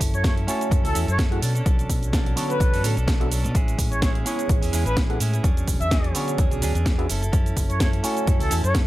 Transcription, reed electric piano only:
0.47 A3 E4 F#4 C#5 G#5
1.31 A3 E4 F#4 G#4 F#5
2.36 D3 B3 F#4 A4 C#5
3.20 B3 D4 F#4 A4 E5
4.25 B3 E4 G#4 C#5
5.09 B3 E4 G#4 A4 F#5
6.14 D3 B3 F#4 G#4 C#5
6.98 B3 D4 F#4 G#4 E5
8.03 A3 E4 F#4 C#5 G#5

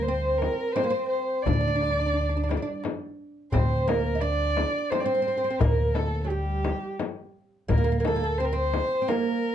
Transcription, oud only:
0.08 C4
0.76 C4
0.84 A#3
0.90 C4
1.47 D4
1.53 D4
1.61 D4
1.68 D4
1.76 D4
1.83 D4
1.91 D4
2.00 D4
2.06 D4
2.14 D4
2.21 D4
2.29 D4
2.37 D4
2.44 D4
2.50 D4
2.57 D4
2.62 D4
3.53 C4
3.88 A#3
4.15 D#4
4.21 D4
4.92 C4
5.06 C4
5.15 C4
5.22 C4
5.28 C4
5.37 C4
5.44 C4
5.50 C4
5.61 A#3
6.24 F#3
6.30 G3
7.68 A#3
7.78 A#3
7.84 A#3
7.92 A#3
8.00 A#3
8.07 A#3
8.16 A#3
8.24 A#3
8.40 C4
8.53 C4
9.02 C4
9.08 A#3

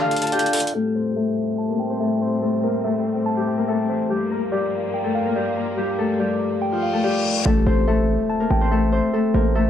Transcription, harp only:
Already playing: G4 A4 G5 A5
0.01 F4 F5
0.22 A4 A5
0.33 G4 G5
0.75 A3 A4
0.96 C4 C5
1.16 A3 A4
1.69 A#3 A#4
1.90 C4 C5
2.00 A3 A4
2.21 C4 C5
2.42 A3 A4
2.63 A#3 A#4
2.85 A3 A4
3.37 G3 G4
3.58 A#3 A#4
3.68 A3 A4
3.89 E3 E4
4.10 G3 G4
4.31 A#3 A#4
4.52 G3 G4
5.04 A3 A4
5.25 A#3 A#4
5.36 G3 G4
5.57 A#3 A#4
5.78 G3 G4
5.99 A3 A4
6.20 G3 G4
6.72 F3 F4
6.93 A3 A4
7.04 G3 G4
7.46 A3 A4
7.67 C4 C5
7.88 A3 A4
8.40 A#3 A#4
8.61 C4 C5
8.72 A3 A4
8.92 C4 C5
9.13 A3 A4
9.34 A#3 A#4
9.55 A3 A4

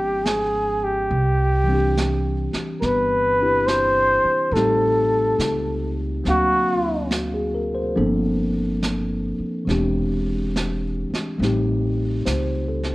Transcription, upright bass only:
Already playing: G#1
1.11 C2
2.54 muted upright bass stroke
2.82 G1
4.24 muted upright bass stroke
4.51 A1
5.39 C#2
6.26 D2
7.97 G1
9.39 muted upright bass stroke
9.67 E1
11.10 muted upright bass stroke
11.39 A1
12.26 C#2

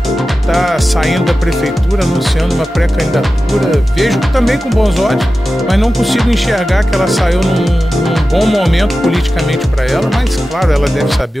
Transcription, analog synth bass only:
0.05 C3
0.18 C3
0.29 C2
0.54 C3
0.78 C2
1.03 C3
1.17 C3
1.28 C2
1.52 C3
1.77 C2
2.02 C3
2.15 C3
2.26 C2
2.51 C3
2.75 C2
3.00 C3
3.13 C3
3.24 C2
3.49 C3
3.74 C2
3.98 C3
4.12 C3
4.23 C2
4.47 C3
4.72 C2
4.97 C3
5.10 C3
5.21 C2
5.46 C3
5.70 C2
5.95 C3
6.09 C3
6.20 C2
6.44 C3
6.69 C2
6.93 C3
7.07 C3
7.18 C2
7.42 C3
7.67 C2
7.92 C3
8.05 C3
8.16 C2
8.41 C3
8.65 C2
8.90 C3
9.04 C3
9.15 C2
9.39 C3
9.64 C2
9.88 C3
10.02 C3
10.13 C2
10.37 C3
10.62 C2
10.87 C3
11.00 C3
11.11 C2

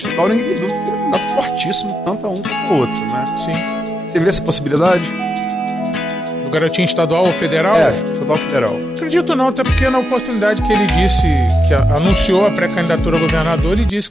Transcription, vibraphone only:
0.09 B4
0.69 G#5
0.99 G#5
1.30 F#5
1.91 E5
2.51 G#5
3.40 E5
5.19 F#5
5.78 E5
6.68 E5
7.28 C#5
7.58 B4
10.61 G#5
10.90 F#5
11.49 E5
12.03 D#5
12.10 C#5

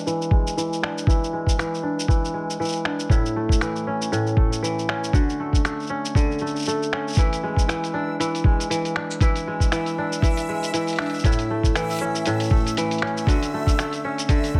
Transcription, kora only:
Already playing: G#3 D4 E4
0.07 E3
0.31 G#3
0.57 E3
0.82 D4
1.08 E3 E4
1.33 G#3
1.59 E3
1.83 D4
2.08 E3
2.34 G#3
2.60 E3
2.85 D4
3.10 A2 E4
3.36 A3
3.62 E3
3.87 C#4
4.12 A2
4.37 A3
4.63 E3
4.89 C#4
5.14 D3 F#4
5.40 A3
5.65 A3
5.90 C#4
6.16 D3
6.41 A3
6.67 A3
6.93 C#4
7.18 E3 E4
7.43 G#3
7.69 E3
7.94 D4
8.20 E3
8.45 G#3
8.70 E3
8.96 D4
9.21 E3 E4
9.47 G#3
9.72 E3
9.98 D4
10.23 E3
10.49 G#3
10.74 E3
10.99 D4
11.25 A2 E4
11.51 A3
11.76 E3
12.01 C#4
12.27 A2
12.52 A3
12.78 E3
13.02 C#4
13.28 D3 F#4
13.54 A3
13.80 A3
14.05 C#4
14.30 D3
14.55 A3

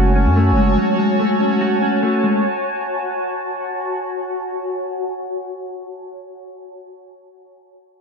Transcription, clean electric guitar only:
Already playing: F#3 G#3 A3 C#4 F#4
0.16 C#4
0.36 A3
0.57 G#3
0.78 F#3
0.99 G#3
1.19 A3
1.40 C#4
1.61 F#4
1.82 C#4
2.03 A3
2.24 G#3

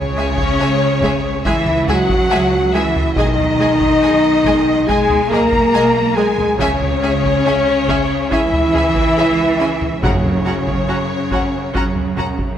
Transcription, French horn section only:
Already playing: C#4
1.45 E4
1.88 F#4
2.75 E4
3.17 D#4
4.88 G#4
5.31 A#4
6.16 G#4
6.59 C#4
8.30 E4
10.02 C#4

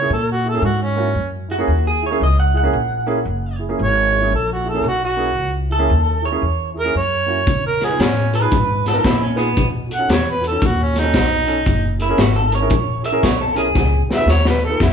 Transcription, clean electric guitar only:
1.51 F#4
1.87 G#4
2.06 C#5
2.23 D#5
2.40 F#5
2.57 F#5
5.72 A4
6.25 C#5
8.35 B4
8.88 A4
9.05 E4
9.21 C#4
9.37 B3
12.02 E4
12.20 F#4
12.36 A4
12.55 C#5
13.06 E5
13.23 C#5
13.41 A4
13.57 G#4

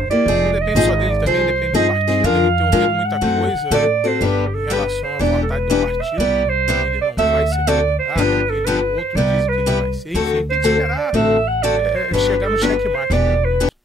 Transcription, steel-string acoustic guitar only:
0.11 A#3 E4 G4
0.28 F3 C4 D#4 G#4
0.76 F3 C4 D#4 G#4
1.26 F3 C4 D#4 G#4
1.74 F3 C4 D#4 G#4
2.08 C4 D#4 G#4
2.24 F3 G#3 D4 F4 A#4
2.72 F3 G#3 D4 F4 A#4
3.21 D3 A3 C4 F#4 A4
3.71 D3 A3 C4 F#4 A4
4.04 C4 F#4 A4
4.21 D3 G3 B3 D4 G4
4.70 D3 G3 B3 D4 G4
5.19 E3 B3 D4 G4
5.70 E3 B3 D4 G4
6.20 C3 G3 B3 E4 G4
6.68 C3 G3 B3 E4 G4
7.18 D3 A3 C4 F#4 A4
7.67 D3 A3 C4 F#4 A4
8.17 D3 F3 B3 D4 G4
8.67 D3 F3 B3 D4 G4
9.17 C3 G3 B3 E4 G4
9.66 C3 G3 B3 E4 G4
10.15 D3 A3 C4 F#4 A4
10.64 D3 A3 C4 F#4 A4
11.14 D3 A3 C4 F#4 A4
11.63 D3 A3 C4 F#4 A4
12.13 D3 F#3 B3 D4 G4
12.61 D3 F#3 B3 D4 G4
13.11 E3 B3 D4 G4
13.60 E3 B3 D4 G4

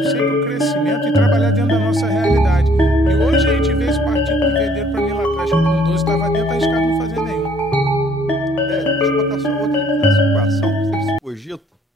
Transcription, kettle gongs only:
Already playing: C#3
0.05 C#4
0.60 D4
1.15 G#2
1.70 D4
2.25 G#4
2.30 C#2
2.80 D4
3.89 D4
4.44 C#4
4.98 D4
5.53 E3
6.07 D4
6.61 E4
7.17 D4
7.73 C#3
8.28 D4
8.86 C#4
9.44 D4
10.03 G#2
10.63 D4

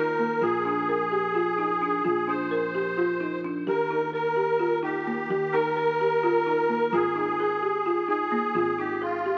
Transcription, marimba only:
Already playing: D#4
0.19 A#3
0.42 F4
0.65 D4
0.89 A#4
1.12 G4
1.35 F4
1.58 D#4
1.82 D4
2.04 F4
2.28 D4
2.51 A#4
2.75 G4
2.97 F4
3.20 D#4
3.44 D4
3.67 G4
3.90 D#4
4.13 A#4
4.36 G4
4.59 F4
4.83 D#4
5.07 A#3
5.30 G4
5.54 D#4
5.77 A#4
6.01 G4
6.23 F4
6.46 D#4
6.69 A#3
6.93 F4
7.16 D#4
7.40 G#4
7.63 G4
7.86 F4
8.08 D#4
8.31 A#3
8.55 F4
8.79 D#4
9.02 G#4
9.26 G4

